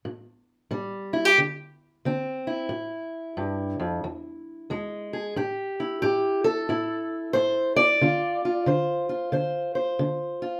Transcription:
steel-string acoustic guitar
0.05 A2
0.71 A2 G3
1.13 E4
1.25 G4
1.38 D3
2.05 D3 C4
2.47 E4
2.69 A2
3.37 G2
3.80 F2
4.04 E2
4.70 E2 G#3
5.13 G#4
5.36 A2 G4
5.80 E4
6.02 A2 G4
6.44 A4
6.69 A2 E4
7.33 A2 C5
7.76 D5
8.01 D3 F4
8.45 F4
8.66 D3 C5
9.09 F4
9.32 D3 C5
9.75 C5
9.99 D3
10.42 F4

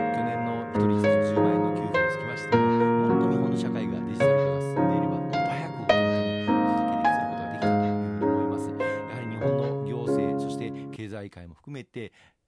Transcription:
felt piano
Already playing: G#2 A#3 D#4 G#4 A#4 C5 C#5
0.75 G#2
1.04 C#5
1.36 F3 D#4 G#4
1.94 C5
2.52 A#2 A#4
2.80 A#4
3.08 F#3 C#4 F#4
4.20 C#3 C#5
4.76 F3 C#4 D#4
5.33 F5
5.89 G#2 D#5
6.47 A#3 C4 D#4
7.04 G#5
7.62 G#2 F5
8.21 G#3 C#4 D#4
8.80 C5
9.41 C#3 C#5
10.07 G#3 C#4 F4

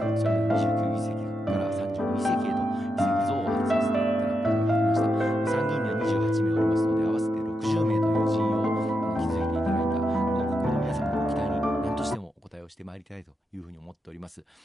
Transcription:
felt piano
0.02 A2 D5
0.25 E5
0.50 A3 C4 D4 F5
1.47 G2 D5
1.98 A3 B3 G4
2.25 G5
2.98 G2 F5
3.46 A3 B3 G4
3.70 E5
3.94 D5
4.45 A2 E5
4.69 F5
4.96 A3 C4 G4
5.20 C5
5.47 B4
5.88 A4
6.01 A2 B4
6.56 A3 C4 E4 A4
7.63 A2 B5
7.76 C5
7.90 B5
8.02 E5
8.15 A3 C4 B5
8.26 C5
8.40 B5
8.52 E5
8.64 A3 C4 C6
8.76 C5
8.89 B5
9.02 E5
9.15 E2 G5
9.30 B4
9.41 G5
9.55 E5
9.66 G3 B3 G5
9.79 B4
9.90 G5
10.03 E5
10.14 G3 B3 B5
10.27 B4
10.40 G5
10.52 E5
10.64 D2 A5
10.76 D5
10.89 A5
11.01 F5
11.13 A3 D4 A5
11.26 D5
11.37 A5
11.49 F5
11.63 A3 D4 D6
11.75 D5
11.87 A5
12.00 F5
12.11 B2 B5

